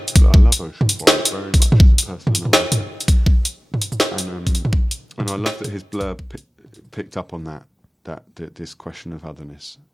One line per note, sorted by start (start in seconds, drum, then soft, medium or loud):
0.08 closed hi-hat soft
0.08 shaker soft
0.16 kick loud
0.16 closed hi-hat medium
0.34 kick loud
0.52 closed hi-hat medium
0.52 shaker soft
0.81 mid tom medium
0.89 closed hi-hat medium
0.99 shaker soft
1.07 snare loud
1.25 closed hi-hat medium
1.25 shaker soft
1.54 kick medium
1.54 closed hi-hat soft
1.62 closed hi-hat medium
1.72 mid tom medium
1.80 kick loud
1.98 closed hi-hat medium
2.27 mid tom soft
2.35 closed hi-hat medium
2.45 mid tom soft
2.53 snare loud
2.72 closed hi-hat medium
2.72 mid tom medium
3.00 closed hi-hat soft
3.00 shaker soft
3.08 kick loud
3.08 closed hi-hat medium
3.26 kick loud
3.45 closed hi-hat medium
3.45 shaker soft
3.74 mid tom medium
3.82 closed hi-hat medium
3.92 mid tom soft
3.92 shaker soft
4.00 snare loud
4.18 closed hi-hat medium
4.18 shaker soft
4.47 kick medium
4.47 closed hi-hat soft
4.55 closed hi-hat medium
4.65 mid tom medium
4.73 kick loud
4.91 closed hi-hat medium
5.20 mid tom medium
5.28 closed hi-hat medium
5.38 mid tom soft
5.46 snare loud
5.64 closed hi-hat medium
5.64 mid tom medium
5.93 closed hi-hat soft
5.93 shaker soft
6.01 kick loud
6.01 closed hi-hat medium
6.19 kick loud
6.38 closed hi-hat medium
6.38 shaker soft
6.66 mid tom medium
6.74 closed hi-hat medium
6.85 mid tom soft
6.85 shaker soft
6.93 snare loud
7.11 closed hi-hat medium
7.11 shaker soft
7.39 kick medium
7.39 closed hi-hat soft
7.48 closed hi-hat medium
7.58 mid tom medium
7.58 shaker soft